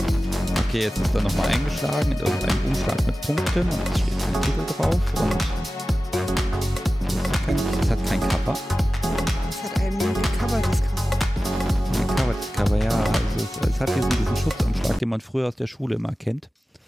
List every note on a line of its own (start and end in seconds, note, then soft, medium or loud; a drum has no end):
0.00 14.99 C#3 medium
0.00 14.99 F#3 medium
0.00 14.99 A3 medium
0.00 0.41 E4 medium
0.08 0.21 F#1 loud
0.08 3.94 D#5 medium
0.08 kick loud
0.08 closed hi-hat medium
0.08 tambourine loud
0.08 shaker medium
0.22 0.45 F#1 loud
0.22 snare soft
0.22 shaker soft
0.32 open hi-hat loud
0.32 tambourine medium
0.32 shaker medium
0.47 0.69 F#1 loud
0.47 closed hi-hat medium
0.47 closed hi-hat soft
0.47 shaker soft
0.56 kick loud
0.56 snare loud
0.56 clap loud
0.56 closed hi-hat medium
0.56 tambourine medium
0.56 shaker medium
0.71 snare medium
0.71 shaker soft
0.81 snare medium
0.81 open hi-hat medium
0.81 tambourine medium
0.81 shaker medium
0.95 1.28 F#1 loud
0.95 closed hi-hat medium
0.95 shaker soft
1.04 kick loud
1.04 closed hi-hat medium
1.04 tambourine medium
1.04 shaker soft
1.19 clap soft
1.19 shaker soft
1.29 1.76 E1 loud
1.29 snare medium
1.29 open hi-hat loud
1.29 tambourine medium
1.29 shaker medium
1.37 snare medium
1.37 tambourine medium
1.44 cross-stick medium
1.44 snare loud
1.44 closed hi-hat medium
1.44 tambourine medium
1.44 shaker soft
1.49 snare medium
1.49 tambourine medium
1.53 kick loud
1.53 snare loud
1.53 clap loud
1.53 closed hi-hat medium
1.53 tambourine medium
1.53 shaker medium
1.68 shaker soft
1.77 snare medium
1.77 open hi-hat medium
1.77 tambourine medium
1.77 shaker medium
1.85 snare medium
1.85 tambourine medium
1.92 snare medium
1.92 closed hi-hat medium
1.92 tambourine medium
1.92 shaker soft
1.97 snare medium
1.97 tambourine medium
2.02 kick loud
2.02 closed hi-hat medium
2.02 tambourine medium
2.02 shaker medium
2.17 shaker soft
2.26 2.39 F#2 loud
2.26 2.46 F#4 loud
2.26 open hi-hat loud
2.26 tambourine medium
2.26 shaker medium
2.41 2.63 F#1 loud
2.41 closed hi-hat medium
2.41 shaker soft
2.50 kick loud
2.50 snare loud
2.50 clap loud
2.50 closed hi-hat medium
2.50 tambourine medium
2.50 shaker soft
2.65 2.87 F#1 medium
2.65 snare medium
2.65 shaker soft
2.74 open hi-hat medium
2.74 tambourine medium
2.74 shaker medium
2.89 cross-stick medium
2.89 snare medium
2.89 closed hi-hat medium
2.89 shaker soft
2.98 kick loud
2.98 closed hi-hat medium
2.98 tambourine medium
2.98 shaker medium
3.14 shaker soft
3.22 open hi-hat loud
3.22 tambourine medium
3.22 shaker medium
3.38 3.59 F#2 medium
3.38 cross-stick medium
3.38 clap soft
3.38 closed hi-hat medium
3.38 shaker soft
3.47 kick loud
3.47 clap loud
3.47 closed hi-hat medium
3.47 tambourine medium
3.47 shaker medium
3.62 3.94 F#1 loud
3.62 kick medium
3.62 shaker soft
3.71 open hi-hat medium
3.71 shaker medium
3.86 cross-stick medium
3.86 closed hi-hat medium
3.86 shaker soft
3.94 4.08 F#1 loud
3.94 7.82 F#4 medium
3.94 kick loud
3.94 closed hi-hat medium
3.94 tambourine medium
3.94 crash medium
3.94 shaker medium
4.10 4.32 F#1 loud
4.10 snare soft
4.10 shaker soft
4.19 open hi-hat loud
4.19 tambourine medium
4.19 shaker medium
4.34 4.56 F#1 loud
4.34 4.54 A3 loud
4.34 4.54 C#4 medium
4.34 4.54 F#4 medium
4.34 4.54 G#4 loud
4.34 closed hi-hat soft
4.34 closed hi-hat medium
4.34 shaker soft
4.44 kick loud
4.44 snare loud
4.44 clap loud
4.44 closed hi-hat medium
4.44 tambourine medium
4.44 shaker medium
4.59 4.70 A3 medium
4.59 4.70 C#4 medium
4.59 4.70 F#4 medium
4.59 4.70 G#4 medium
4.59 snare medium
4.59 shaker soft
4.67 snare medium
4.67 open hi-hat medium
4.67 tambourine medium
4.67 shaker medium
4.83 5.15 F#1 loud
4.83 closed hi-hat medium
4.83 shaker soft
4.91 kick loud
4.91 closed hi-hat medium
4.91 tambourine medium
4.91 shaker medium
5.06 clap soft
5.06 shaker soft
5.16 5.63 E1 medium
5.16 5.39 A3 medium
5.16 5.39 C#4 medium
5.16 5.39 F#4 medium
5.16 5.39 G#4 medium
5.16 open hi-hat loud
5.16 tambourine medium
5.16 shaker medium
5.31 cross-stick medium
5.31 closed hi-hat medium
5.31 shaker soft
5.40 kick loud
5.40 snare loud
5.40 clap loud
5.40 closed hi-hat medium
5.40 tambourine medium
5.40 shaker medium
5.56 shaker soft
5.64 open hi-hat loud
5.64 tambourine medium
5.64 shaker medium
5.80 closed hi-hat medium
5.80 shaker soft
5.89 kick loud
5.89 closed hi-hat medium
5.89 tambourine medium
5.89 shaker medium
6.04 shaker soft
6.13 6.26 F#2 loud
6.13 6.33 F#4 medium
6.13 open hi-hat loud
6.13 tambourine medium
6.13 shaker loud
6.27 6.50 F#1 loud
6.27 6.49 A3 medium
6.27 6.49 C#4 medium
6.27 6.49 F#4 medium
6.27 6.49 G#4 medium
6.27 closed hi-hat medium
6.27 shaker soft
6.37 kick loud
6.37 snare loud
6.37 clap loud
6.37 closed hi-hat medium
6.37 tambourine medium
6.37 shaker medium
6.52 6.74 F#1 loud
6.52 6.64 A3 loud
6.52 6.64 C#4 medium
6.52 6.64 F#4 medium
6.52 6.64 G#4 loud
6.52 snare medium
6.52 shaker soft
6.61 open hi-hat loud
6.61 tambourine medium
6.61 shaker medium
6.76 cross-stick medium
6.76 snare medium
6.76 closed hi-hat medium
6.76 shaker soft
6.85 kick loud
6.85 closed hi-hat medium
6.85 tambourine medium
6.85 shaker medium
7.01 7.47 F#1 loud
7.01 shaker soft
7.09 open hi-hat loud
7.09 tambourine medium
7.09 shaker loud
7.25 cross-stick medium
7.25 closed hi-hat medium
7.25 closed hi-hat soft
7.25 shaker soft
7.33 kick loud
7.33 snare loud
7.33 clap loud
7.33 closed hi-hat medium
7.33 tambourine medium
7.33 shaker medium
7.49 7.81 F#1 loud
7.49 8.16 E4 medium
7.49 kick medium
7.49 shaker soft
7.58 8.18 A3 medium
7.58 8.18 C#4 medium
7.58 8.18 F#4 medium
7.58 8.18 G#4 medium
7.58 open hi-hat medium
7.58 open hi-hat loud
7.58 shaker medium
7.73 cross-stick medium
7.73 closed hi-hat medium
7.73 shaker soft
7.82 7.95 F#1 loud
7.82 11.69 G#4 medium
7.82 kick loud
7.82 closed hi-hat medium
7.82 tambourine medium
7.82 shaker medium
7.97 8.19 F#1 loud
7.97 snare soft
7.97 shaker soft
8.06 open hi-hat loud
8.06 tambourine medium
8.06 shaker loud
8.21 8.43 F#1 loud
8.21 8.41 A3 loud
8.21 8.41 C#4 medium
8.21 8.41 F#4 medium
8.21 8.41 G#4 loud
8.21 closed hi-hat soft
8.21 closed hi-hat medium
8.21 shaker soft
8.30 kick loud
8.30 snare loud
8.30 clap loud
8.30 closed hi-hat soft
8.30 tambourine loud
8.30 shaker soft
8.45 8.57 A3 medium
8.45 8.57 C#4 medium
8.45 8.57 F#4 medium
8.45 8.57 G#4 medium
8.45 snare medium
8.45 shaker soft
8.55 snare medium
8.55 open hi-hat loud
8.55 tambourine medium
8.55 shaker loud
8.70 9.02 F#1 loud
8.70 closed hi-hat medium
8.70 shaker soft
8.79 kick loud
8.79 closed hi-hat medium
8.79 tambourine medium
8.79 shaker medium
8.94 clap soft
8.94 shaker soft
9.03 9.50 E1 loud
9.03 9.26 A3 medium
9.03 9.26 C#4 medium
9.03 9.26 F#4 medium
9.03 9.26 G#4 medium
9.03 open hi-hat loud
9.03 shaker loud
9.18 cross-stick medium
9.18 closed hi-hat medium
9.18 shaker soft
9.28 kick loud
9.28 snare loud
9.28 clap loud
9.28 closed hi-hat medium
9.28 tambourine medium
9.28 shaker medium
9.42 shaker soft
9.51 open hi-hat loud
9.51 tambourine medium
9.51 shaker medium
9.67 closed hi-hat medium
9.67 shaker soft
9.75 kick loud
9.75 closed hi-hat medium
9.75 tambourine medium
9.75 shaker medium
9.91 shaker soft
10.00 10.13 F#2 loud
10.00 10.20 F#4 medium
10.00 open hi-hat loud
10.00 tambourine medium
10.00 shaker loud
10.15 10.37 F#1 loud
10.15 10.36 A3 medium
10.15 10.36 C#4 medium
10.15 10.36 F#4 medium
10.15 10.36 G#4 medium
10.15 closed hi-hat medium
10.15 shaker soft
10.24 kick loud
10.24 snare loud
10.24 clap loud
10.24 closed hi-hat medium
10.24 tambourine medium
10.24 shaker medium
10.39 10.61 F#1 loud
10.39 10.51 A3 medium
10.39 10.51 C#4 medium
10.39 10.51 F#4 medium
10.39 10.51 G#4 loud
10.39 snare medium
10.39 shaker soft
10.48 open hi-hat medium
10.48 tambourine medium
10.48 shaker medium
10.63 10.95 F#1 loud
10.63 cross-stick medium
10.63 snare medium
10.63 closed hi-hat medium
10.63 shaker soft
10.72 kick loud
10.72 closed hi-hat soft
10.72 tambourine loud
10.72 shaker medium
10.88 shaker soft
10.97 11.34 F#1 medium
10.97 open hi-hat loud
10.97 tambourine medium
10.97 shaker medium
11.12 cross-stick medium
11.12 closed hi-hat medium
11.12 closed hi-hat soft
11.12 shaker soft
11.21 kick loud
11.21 snare loud
11.21 clap loud
11.21 closed hi-hat medium
11.21 tambourine medium
11.21 shaker medium
11.36 11.68 F#1 loud
11.36 kick medium
11.36 shaker soft
11.45 12.05 A3 medium
11.45 12.05 C#4 medium
11.45 12.05 F#4 medium
11.45 12.05 G#4 medium
11.45 open hi-hat loud
11.45 open hi-hat medium
11.45 shaker loud
11.60 cross-stick medium
11.60 closed hi-hat medium
11.60 shaker soft
11.69 11.82 F#1 loud
11.69 14.99 F#4 medium
11.69 kick loud
11.69 closed hi-hat medium
11.69 tambourine medium
11.69 shaker soft
11.84 12.06 F#1 loud
11.84 snare soft
11.84 shaker soft
11.94 open hi-hat loud
11.94 tambourine medium
11.94 shaker medium
12.09 12.30 F#1 loud
12.09 12.28 A3 loud
12.09 12.28 C#4 medium
12.09 12.28 F#4 medium
12.09 12.28 G#4 loud
12.09 closed hi-hat soft
12.09 closed hi-hat medium
12.09 shaker soft
12.17 kick loud
12.17 snare loud
12.17 clap loud
12.17 closed hi-hat medium
12.17 tambourine medium
12.17 shaker soft
12.32 12.44 A3 medium
12.32 12.44 C#4 medium
12.32 12.44 F#4 medium
12.32 12.44 G#4 medium
12.32 snare medium
12.32 shaker soft
12.42 snare medium
12.42 open hi-hat medium
12.42 tambourine medium
12.42 shaker loud
12.57 12.89 F#1 medium
12.57 closed hi-hat medium
12.57 shaker soft
12.66 kick loud
12.66 closed hi-hat soft
12.66 tambourine medium
12.66 shaker medium
12.81 clap soft
12.81 shaker soft
12.90 13.37 E1 loud
12.90 13.13 A3 medium
12.90 13.13 C#4 medium
12.90 13.13 F#4 medium
12.90 13.13 G#4 medium
12.90 open hi-hat loud
12.90 tambourine medium
12.90 shaker loud
13.06 cross-stick medium
13.06 closed hi-hat medium
13.06 shaker soft
13.14 kick loud
13.14 snare loud
13.14 clap loud
13.14 closed hi-hat soft
13.14 tambourine medium
13.14 shaker medium
13.30 shaker soft
13.38 open hi-hat loud
13.38 tambourine medium
13.38 shaker loud
13.54 closed hi-hat medium
13.54 shaker soft
13.62 kick loud
13.62 closed hi-hat medium
13.62 tambourine medium
13.62 shaker soft
13.78 shaker soft
13.87 14.00 F#2 loud
13.87 14.07 F#4 medium
13.87 open hi-hat loud
13.87 tambourine medium
13.87 shaker medium
14.02 14.24 F#1 loud
14.02 14.23 A3 medium
14.02 14.23 C#4 medium
14.02 14.23 F#4 medium
14.02 14.23 G#4 medium
14.02 closed hi-hat medium
14.02 shaker soft
14.11 kick loud
14.11 snare loud
14.11 clap loud
14.11 closed hi-hat medium
14.11 tambourine medium
14.11 shaker soft
14.26 14.48 F#1 loud
14.26 14.38 A3 loud
14.26 14.38 C#4 medium
14.26 14.38 F#4 medium
14.26 14.38 G#4 loud
14.26 snare soft
14.26 shaker soft
14.36 open hi-hat medium
14.36 tambourine medium
14.36 shaker loud
14.50 cross-stick medium
14.50 snare medium
14.50 closed hi-hat medium
14.50 shaker soft
14.59 kick loud
14.59 closed hi-hat soft
14.59 tambourine medium
14.59 shaker medium
14.75 14.99 F#1 loud
14.75 shaker soft
14.84 open hi-hat loud
14.84 tambourine medium
14.84 shaker medium